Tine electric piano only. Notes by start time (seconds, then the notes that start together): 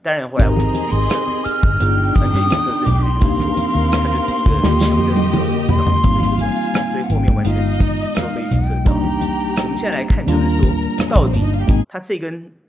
0.37 C4 D#4 G4 A#4
1.80 B3 D#4 F4 G#4
3.21 A#3 D4 D#4 G4
4.63 D3 A#3 F4 G4
6.04 G3 A#3 C4 D#4
7.45 G#3 A#3 D#4 F4
7.52 B3
8.85 G3 A#3 D4 D#4
10.26 G3 A#3 D4 F4
11.67 G#3 A#3 C4 D#4